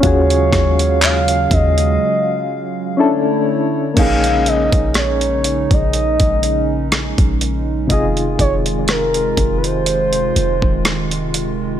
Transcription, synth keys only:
X:1
M:4/4
L:1/8
Q:"Swing 16ths" 1/4=61
K:Bbm
V:1 name="Synth keys"
[DFGA]6 [^C=D=E=A]2 | [B,DEA]8 | [C,EFA]8 |]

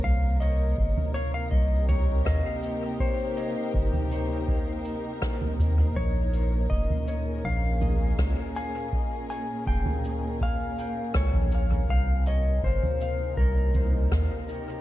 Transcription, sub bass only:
X:1
M:4/4
L:1/16
Q:1/4=81
K:Cphr
V:1 name="Sub bass" clef=bass
C,,4 G,,, z3 C,,4 E,, z3 | z4 G,,, z8 z E,,2 | B,,,4 F,,, z3 B,,,4 D,, z3 | z4 F,,, z6 z D,, B,,,3 |
C,,4 G,,, z3 C,,4 E,, z3 |]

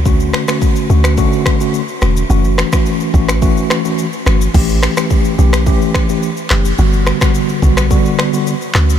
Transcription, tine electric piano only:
X:1
M:4/4
L:1/16
Q:1/4=107
K:Amix
V:1 name="Tine electric piano"
[D,A,CF]3 [D,A,CF]3 [D,A,CF]2 [D,A,CF]3 [D,A,CF] z2 [D,A,CF] z | [E,A,CF]3 [E,A,CF]3 [E,A,CF]2 [E,A,CF]3 [E,A,CF] z2 [E,A,CF] z | [E,A,CG]3 [E,A,CG]3 [E,A,CG]2 [E,A,CG]3 [E,A,CG] z2 [E,A,CG] z | [D,G,B,F]3 [D,G,B,F]3 [D,G,B,F]2 [D,G,B,F]3 [D,G,B,F] z2 [D,A,CF] z |]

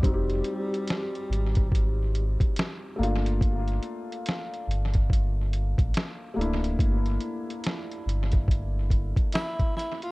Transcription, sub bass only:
X:1
M:4/4
L:1/16
Q:"Swing 16ths" 1/4=71
K:Gphr
V:1 name="Sub bass" clef=bass
F,,,2 z4 A,,,4- A,,, z3 G,,,2- | G,,,2 z4 G,,,4- G,,, =A,,, z2 D,,,2 | G,,,2 z4 G,,,4- G,,, z4 z |]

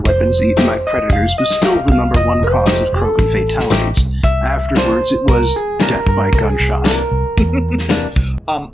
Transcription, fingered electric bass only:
X:1
M:4/4
L:1/16
Q:1/4=115
K:Cdor
V:1 name="Fingered electric bass" clef=bass
F,,,6- F,,, z F,,,2 z4 C,,2 | F,,,2 F,,,4 F,,, z A,,,4 A,,,2 C,,2 | C,,6- C,, z C,,2 z4 G,,2 | C,,2 C,,4 C,, z =E,,6 C,,2 |]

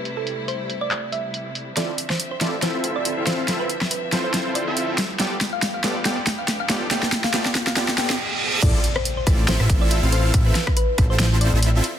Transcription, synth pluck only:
X:1
M:4/4
L:1/16
Q:"Swing 16ths" 1/4=140
K:Ddor
V:1 name="Synth pluck"
B A3 c3 d3 e4- e z | d3 c2 c3 c3 d3 c2- | c B3 B3 c3 d4- d z | g3 f2 f3 g3 f2 f3 |
g3 f g3 f g2 g2 z4 | d3 c2 c3 c3 d3 c2- | c B3 B3 c3 d4- d z |]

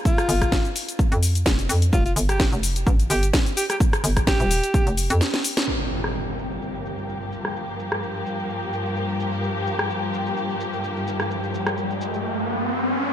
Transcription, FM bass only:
X:1
M:4/4
L:1/16
Q:"Swing 16ths" 1/4=128
K:Gm
V:1 name="FM bass" clef=bass
z2 G,,,3 z4 F,,3 F,,,2 F,,2 | F,,,2 G,,,3 F,,,3 A,,,2 G,,,2 z4 | z2 G,,,3 E,,,2 z2 F,,,2 F,, z4 | z16 |
z16 | z16 | z16 |]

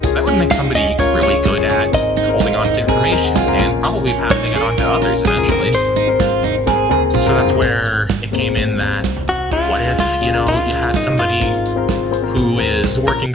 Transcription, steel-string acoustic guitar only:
X:1
M:4/4
L:1/16
Q:1/4=127
K:Abmix
V:1 name="Steel-string acoustic guitar"
z2 D z E2 D z F2 F z3 D z | z2 E z F2 E z A2 A z F3 z | z2 D z E2 D z F2 F z3 C z | z2 E z F2 E z A2 A z F3 z |
z16 | z16 | z16 |]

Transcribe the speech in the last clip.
that would make somebody really good at holding on to information and probably passing it on to others eventually. So that's where it came in that what if, you know, you had somebody who is working